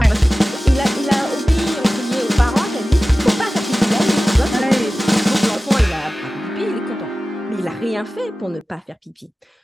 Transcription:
<<
  \new Staff \with { instrumentName = "Analog synth pad" } { \time 4/4 \key f \dorian \tempo 4 = 167 <bes d' ees' f' g'>4. <bes d' ees' f' g'>4 <bes d' ees' f' g'>4. | <bes d' ees' f' g'>4. <bes d' ees' f' g'>4 <bes d' ees' f' g'>4. | <bes d' ees' f' g'>4. <bes d' ees' f' g'>4 <bes d' ees' f' g'>4. | <bes d' ees' f' g'>4. <bes d' ees' f' g'>4 r4. |
<aes c' ees' f' g'>1~ | <aes c' ees' f' g'>1 | }
  \new DrumStaff \with { instrumentName = "Drums" } \drummode { \time 4/4 <hho bd>16 sn16 <hho bd>16 sn16 <hho sn>16 sn16 hho16 bd16 hho16 sn16 hho16 hh16 <hho sn>16 sn16 hho16 hh16 | <hho bd>16 sn16 <hho sn>8 <hho sn>16 sn16 hho16 sn16 hho16 sn16 <hho bd>16 hh16 <hho sn>16 sn16 hho8 | <hho bd>16 sn16 <hho bd>16 sn16 <hho sn>16 sn16 hho16 sn16 hho16 sn16 <hho sn>16 <hho sn>16 <hho sn>16 <hho sn>16 <hho sn>16 <hho sn>16 | <hho bd>16 sn16 <hho sn>8 <hho sn>16 sn16 hho16 sn16 <hho sn>32 <hho sn>32 <hho sn>16 <hho sn>16 <hho sn>16 <hho sn>16 sn16 hho16 <hho sn>16 |
<cymc bd>4 r4 r4 r4 | r4 r4 r4 r4 | }
>>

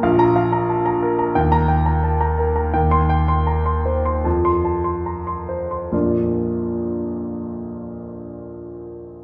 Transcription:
<<
  \new Staff \with { instrumentName = "Grand piano" } { \time 4/4 \key bes \major \tempo 4 = 76 << { r16 bes''8 r4. bes''8 r4 r16 | r16 c'''8 r4. c'''8 r4 r16 | <bes,, f, f bes d' f'>1 | } \\ { f''8 f''16 bes''16 a''16 bes''16 bes'16 bes''16 g''8 g''16 bes''16 a''16 bes''16 bes'16 bes''16 | g''8 g''16 c'''16 bes''16 c'''16 c''16 c'''16 a''8 a''16 c'''16 bes''16 c'''16 c''16 c'''16 | r1 | } >> }
  \new Staff \with { instrumentName = "Grand piano" } { \clef bass \time 4/4 \key bes \major bes,,2 ees,2 | ees,2 f,2 | r1 | }
>>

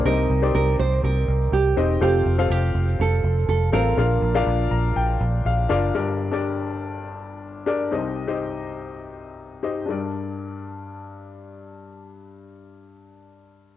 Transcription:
<<
  \new Staff \with { instrumentName = "Nylon-string guitar" } { \time 4/4 \key g \minor \tempo 4 = 122 bes'4 bes'8 c''8 bes'4 g'4 | g'8. f'16 g'4 a'4 a'8 bes'8~ | bes'2. r4 | r1 |
r1 | r1 | r1 | }
  \new Staff \with { instrumentName = "Upright piano" } { \time 4/4 \key g \minor <c' ees' g' c'' ees''>8 r16 <c' ees' g' c'' d''>4. r4 r16 <c' ees' g' c'' ees''>16 r16 | <c' f' a' c'' f''>8 r16 <c' f' a' c'' f''>4. r4 r16 <c' f' a' c'' f''>16 r16 | <d' f' bes' d'' f''>8 r16 <d' f' bes' d'' f''>4. r4 r16 <d' f' bes' d''>16 r16 | <d' g' bes' d''>8 r16 <d' g' bes' d''>4. r4 r16 <d' g' bes' d''>16 r16 |
<ees' g' c'' ees''>8 r16 <ees' g' c'' ees''>4. r4 r16 <ees' g' c'' ees''>16 r16 | <d' g' bes' d''>1~ | <d' g' bes' d''>1 | }
  \new Staff \with { instrumentName = "Upright piano" } { \clef bass \time 4/4 \key g \minor c4. r2 r8 | r1 | bes,4. bes''8 g''4 f''8 f''8 | <g,, g,>1 |
<c, c>1 | g,1~ | g,1 | }
  \new Staff \with { instrumentName = "Fingered electric bass" } { \clef bass \time 4/4 \key g \minor c,8 c,8 c,8 c,8 c,8 c,8 c,8 e,,8 | f,,8 f,,8 f,,8 f,,8 f,,8 f,,8 f,,8 a,,8 | bes,,8 bes,,8 bes,,8 bes,,8 bes,,8 bes,,8 bes,,8 fis,,8 | r1 |
r1 | r1 | r1 | }
>>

